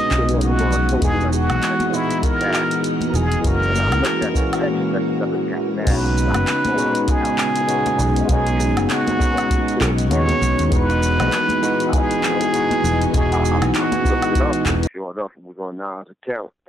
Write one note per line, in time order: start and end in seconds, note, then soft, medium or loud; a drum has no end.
0.00 0.98 C#3 medium
0.00 1.01 G#3 medium
0.00 5.83 G#3 medium
0.00 0.98 B3 medium
0.00 1.02 B3 medium
0.00 1.04 C#4 medium
0.00 0.98 D#4 medium
0.00 1.04 D#4 medium
0.00 1.04 F#4 loud
0.00 0.38 D#5 loud
0.11 0.95 B1 medium
0.11 kick medium
0.11 clap medium
0.11 shaker medium
0.29 closed hi-hat soft
0.29 shaker soft
0.41 0.99 F#4 loud
0.41 closed hi-hat medium
0.41 shaker soft
0.59 closed hi-hat soft
0.59 high conga medium
0.59 shaker soft
0.71 low conga medium
0.71 shaker medium
0.89 closed hi-hat soft
0.89 shaker soft
0.99 1.50 E1 loud
0.99 1.88 E3 medium
0.99 5.83 E3 medium
0.99 1.89 G#3 medium
0.99 1.90 B3 medium
0.99 3.42 F#4 medium
0.99 3.42 D#5 medium
0.99 kick loud
0.99 closed hi-hat medium
0.99 shaker soft
1.04 1.91 D#4 medium
1.04 1.92 F#4 loud
1.04 1.36 G#4 loud
1.20 shaker soft
1.33 1.96 F#4 medium
1.33 shaker medium
1.50 1.58 B1 medium
1.50 closed hi-hat soft
1.50 high conga medium
1.50 low woodblock medium
1.50 shaker soft
1.63 clap medium
1.63 closed hi-hat medium
1.63 shaker soft
1.80 closed hi-hat soft
1.80 high conga medium
1.80 shaker soft
1.91 2.08 E3 medium
1.91 2.09 G#3 medium
1.91 2.09 B3 medium
1.91 2.10 D#4 medium
1.91 2.26 E4 medium
1.91 2.10 F#4 medium
1.91 shaker medium
2.11 closed hi-hat soft
2.11 shaker soft
2.23 2.84 A#4 loud
2.23 kick loud
2.23 closed hi-hat medium
2.23 shaker soft
2.41 closed hi-hat soft
2.41 shaker soft
2.54 clap medium
2.54 shaker medium
2.71 closed hi-hat soft
2.71 shaker soft
2.84 closed hi-hat medium
2.84 shaker soft
3.01 closed hi-hat soft
3.01 high conga medium
3.01 shaker soft
3.10 3.17 A#4 medium
3.14 3.35 E1 loud
3.14 3.45 G#4 loud
3.14 low conga medium
3.14 shaker medium
3.32 closed hi-hat soft
3.32 shaker soft
3.41 3.92 F#1 medium
3.41 4.31 E3 loud
3.41 4.31 G#3 medium
3.41 5.84 A#3 medium
3.41 4.32 A#3 medium
3.41 5.84 F#4 medium
3.41 kick loud
3.41 closed hi-hat medium
3.45 4.33 C#4 medium
3.45 4.34 F#4 loud
3.45 4.62 A#4 loud
3.45 shaker soft
3.63 shaker soft
3.75 high conga medium
3.75 shaker medium
3.92 4.00 C#2 medium
3.92 closed hi-hat soft
3.92 high conga medium
3.92 low woodblock medium
3.92 shaker soft
4.05 clap medium
4.05 closed hi-hat medium
4.05 shaker soft
4.22 closed hi-hat soft
4.22 high conga medium
4.22 shaker soft
4.33 4.51 E3 medium
4.33 4.51 G#3 medium
4.33 4.51 A#3 medium
4.33 4.52 C#4 medium
4.33 4.52 F#4 loud
4.33 kick loud
4.33 shaker medium
4.53 closed hi-hat soft
4.53 low woodblock medium
4.53 shaker soft
5.83 6.35 B1 loud
5.83 6.73 G#3 medium
5.83 6.74 B3 medium
5.83 10.68 B3 medium
5.83 6.75 C#4 medium
5.83 14.87 D#4 medium
5.83 kick loud
5.83 closed hi-hat medium
5.83 crash loud
5.87 10.68 C#3 medium
5.87 14.87 G#3 medium
5.87 6.76 D#4 medium
5.87 6.76 F#4 loud
5.87 7.12 B4 loud
5.87 shaker soft
6.04 high bongo soft
6.04 shaker soft
6.18 shaker medium
6.34 6.43 F#1 medium
6.34 closed hi-hat soft
6.34 high bongo medium
6.34 high conga medium
6.34 low woodblock medium
6.34 shaker soft
6.47 clap medium
6.47 closed hi-hat medium
6.47 shaker soft
6.65 closed hi-hat soft
6.65 high conga medium
6.65 shaker soft
6.76 6.93 G#3 medium
6.76 6.94 B3 medium
6.76 6.94 C#4 medium
6.76 6.94 D#4 medium
6.76 6.95 F#4 loud
6.76 high bongo medium
6.76 shaker medium
6.95 closed hi-hat soft
6.95 shaker soft
7.08 8.30 G#4 loud
7.08 kick loud
7.08 closed hi-hat medium
7.08 high bongo medium
7.08 shaker soft
7.25 closed hi-hat soft
7.25 shaker soft
7.38 clap medium
7.38 shaker medium
7.56 closed hi-hat soft
7.56 high bongo soft
7.56 shaker soft
7.67 8.24 G#3 medium
7.67 8.26 B3 medium
7.67 8.26 C#4 medium
7.67 8.27 D#4 medium
7.67 8.27 F#4 medium
7.67 closed hi-hat medium
7.67 shaker soft
7.86 closed hi-hat soft
7.86 high bongo medium
7.86 high conga medium
7.86 shaker soft
7.99 8.20 B1 loud
7.99 low conga loud
7.99 shaker medium
8.16 closed hi-hat soft
8.16 shaker soft
8.26 8.77 B1 loud
8.26 9.15 G#3 loud
8.26 9.16 B3 medium
8.26 9.17 C#4 medium
8.26 kick loud
8.26 closed hi-hat medium
8.26 high bongo soft
8.30 9.18 D#4 medium
8.30 9.19 F#4 loud
8.30 8.93 G#4 medium
8.30 shaker soft
8.47 closed hi-hat soft
8.47 shaker soft
8.60 high bongo medium
8.60 shaker medium
8.77 8.85 F#1 medium
8.77 closed hi-hat soft
8.77 high conga medium
8.77 low woodblock medium
8.77 shaker soft
8.90 9.86 F#4 loud
8.90 clap medium
8.90 closed hi-hat medium
8.90 shaker soft
9.07 closed hi-hat soft
9.07 high bongo medium
9.07 high conga loud
9.07 shaker soft
9.19 9.36 G#3 medium
9.19 9.36 B3 medium
9.19 9.36 C#4 medium
9.19 9.37 D#4 medium
9.19 9.37 F#4 loud
9.19 kick loud
9.19 shaker medium
9.37 closed hi-hat soft
9.37 high bongo medium
9.37 low woodblock medium
9.37 shaker soft
9.50 kick loud
9.50 closed hi-hat medium
9.50 shaker soft
9.68 closed hi-hat soft
9.68 shaker soft
9.81 10.11 B1 medium
9.81 kick medium
9.81 clap medium
9.81 high bongo soft
9.81 shaker medium
9.98 closed hi-hat soft
9.98 shaker soft
10.09 10.32 D#2 loud
10.09 10.68 G#3 medium
10.09 10.68 B3 medium
10.09 10.69 C#4 medium
10.09 10.69 D#4 medium
10.09 10.70 F#4 medium
10.09 10.75 C#5 loud
10.09 closed hi-hat medium
10.09 high bongo medium
10.09 shaker soft
10.29 closed hi-hat soft
10.29 high conga medium
10.29 shaker soft
10.41 10.53 B1 loud
10.41 low conga medium
10.41 shaker medium
10.59 10.67 D#2 medium
10.59 closed hi-hat soft
10.59 high bongo medium
10.59 shaker soft
10.68 11.20 E1 loud
10.68 11.58 E3 medium
10.68 14.87 E3 medium
10.68 11.59 G#3 medium
10.68 11.60 B3 medium
10.68 14.87 F#4 medium
10.68 kick loud
10.68 closed hi-hat medium
10.73 11.61 D#4 medium
10.73 11.61 F#4 loud
10.73 11.97 B4 loud
10.73 shaker soft
10.90 high bongo medium
10.90 shaker soft
11.03 shaker medium
11.20 11.28 B1 medium
11.20 closed hi-hat soft
11.20 high conga medium
11.20 low woodblock medium
11.20 shaker soft
11.32 clap medium
11.32 closed hi-hat medium
11.32 high bongo soft
11.32 shaker soft
11.49 closed hi-hat soft
11.49 high conga loud
11.49 shaker soft
11.61 11.78 E3 medium
11.61 11.79 G#3 medium
11.61 11.79 B3 medium
11.61 11.79 D#4 medium
11.61 11.80 F#4 loud
11.61 high bongo medium
11.61 shaker medium
11.80 closed hi-hat soft
11.80 shaker soft
11.93 13.15 G#4 loud
11.93 kick loud
11.93 closed hi-hat soft
11.93 shaker soft
12.11 closed hi-hat soft
12.11 high bongo soft
12.11 shaker soft
12.23 clap medium
12.23 shaker medium
12.41 closed hi-hat soft
12.41 high bongo medium
12.41 shaker soft
12.52 13.10 E3 medium
12.52 13.11 G#3 medium
12.52 13.11 B3 medium
12.52 13.12 D#4 medium
12.52 13.12 F#4 medium
12.52 closed hi-hat medium
12.52 shaker soft
12.71 closed hi-hat soft
12.71 high conga medium
12.71 shaker soft
12.84 13.05 E1 loud
12.84 high bongo medium
12.84 low conga medium
12.84 shaker medium
13.02 closed hi-hat soft
13.02 shaker soft
13.11 13.62 E1 medium
13.11 14.01 E3 medium
13.11 14.01 G#3 medium
13.11 14.02 B3 medium
13.11 kick loud
13.11 closed hi-hat medium
13.11 high bongo medium
13.11 shaker soft
13.16 14.03 D#4 medium
13.16 14.04 F#4 loud
13.16 13.78 G#4 loud
13.32 closed hi-hat soft
13.32 shaker soft
13.45 shaker medium
13.62 13.70 B1 medium
13.62 closed hi-hat soft
13.62 high bongo soft
13.62 high conga medium
13.62 low woodblock medium
13.62 shaker soft
13.75 14.70 F#4 medium
13.75 clap medium
13.75 closed hi-hat medium
13.75 shaker soft
13.92 closed hi-hat soft
13.92 high bongo medium
13.92 high conga loud
13.92 shaker soft
14.04 14.20 E3 medium
14.04 14.21 G#3 medium
14.04 14.21 B3 medium
14.04 14.22 D#4 medium
14.04 14.22 F#4 loud
14.04 kick loud
14.04 shaker medium
14.22 closed hi-hat soft
14.22 low woodblock medium
14.22 shaker soft
14.35 kick loud
14.35 closed hi-hat soft
14.35 high bongo soft
14.35 shaker soft
14.53 closed hi-hat soft
14.53 shaker soft
14.65 14.87 E1 medium
14.65 kick medium
14.65 clap medium
14.65 high bongo medium
14.65 shaker medium
14.80 14.87 E3 medium
14.80 14.87 G#3 medium
14.80 14.87 B3 medium
14.80 closed hi-hat soft
14.84 shaker soft